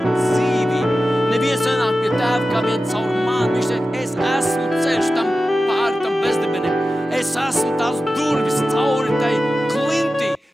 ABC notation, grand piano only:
X:1
M:4/4
L:1/16
Q:1/4=116
K:Edor
V:1 name="Grand piano"
[B,,F,CDEA]2 [B,,F,CDEA]3 z [B,,F,CDE^GA]6 z4 | [B,,F,CDEB]2 z [B,,F,CDEB]6 z [B,,F,CDEA]4- [B,,F,CDEA] z | [E,B,DFG]2 [E,B,DFG]3 z [E,B,DGf]6 z4 | [E,B,DAf]2 z [E,B,DFG]6 z [E,B,DFA]4- [E,B,DFA] z |
[D,A,CEF]2 [D,A,CEA]3 z [D,A,CEA]6 z4 |]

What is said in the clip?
un dzīvība. Neviens nenāk pie tēva kā viens caur mani. Viņš teica, es esmu ceļš tam pāri tam bezdibenim. Es esmu tās durvis cauri tai klintī.